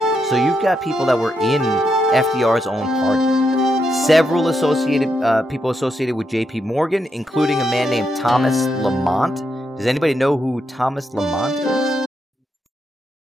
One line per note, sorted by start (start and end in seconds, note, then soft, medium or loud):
0.00 1.09 D4 medium
0.00 0.90 F4 medium
0.00 0.11 G4 medium
0.00 0.16 A4 medium
0.00 0.64 A4 medium
0.00 0.17 A5 medium
0.07 1.36 A4 medium
0.12 1.59 G4 medium
0.12 0.64 G4 medium
0.12 0.64 G5 medium
0.80 0.90 G4 medium
0.88 1.39 F4 medium
0.88 1.35 F4 medium
0.88 3.79 F4 medium
0.88 1.34 F5 medium
1.35 1.62 A4 medium
1.35 1.85 A4 medium
1.35 2.57 A4 medium
1.35 1.60 A5 medium
1.60 2.08 G4 medium
1.60 1.86 G4 medium
1.60 1.84 G5 medium
1.84 2.57 A4 medium
1.84 4.77 A4 medium
1.84 2.11 A5 medium
2.08 3.55 G4 medium
2.08 2.58 G5 medium
2.75 2.83 D5 medium
2.80 3.55 C4 medium
2.80 2.90 C4 medium
2.80 4.24 C4 medium
2.80 3.54 C5 medium
2.90 2.97 C4 medium
2.97 3.03 C4 medium
3.04 3.11 C4 soft
3.11 3.19 C4 medium
3.19 3.27 C4 soft
3.28 3.32 C4 medium
3.33 3.39 C4 soft
3.40 4.28 C4 medium
3.53 3.79 G4 medium
3.53 6.69 G4 medium
3.53 3.78 G5 medium
3.78 4.05 F4 medium
3.78 7.16 F4 medium
3.82 4.08 F5 medium
4.03 7.76 D4 medium
4.03 4.28 D4 medium
4.03 4.33 D5 medium
4.29 5.26 C4 medium
4.29 8.29 C4 medium
4.29 5.26 C4 medium
4.29 5.31 C5 medium
7.31 8.30 G4 medium
7.31 7.85 G4 medium
7.31 10.47 G4 medium
7.38 7.85 G5 medium
7.83 11.17 D4 medium
7.83 8.24 D4 medium
7.83 8.24 D5 medium
8.25 11.16 C3 medium
8.25 9.25 C4 medium
8.25 8.32 D4 soft
8.25 8.35 D5 soft
8.31 9.02 C4 medium
8.31 9.03 C4 medium
8.31 9.28 C5 medium
9.03 9.25 C4 medium
9.03 11.65 C4 medium
11.16 12.06 D4 medium
11.16 11.67 D4 medium
11.16 11.65 D5 medium
11.63 12.06 C4 medium
11.63 12.06 C5 medium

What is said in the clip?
So you've got people that were in FDR's own party. Several associated uh, people associated with J.P. Morgan, including a man named Thomas Lamont. Does anybody know who Thomas Lamont is?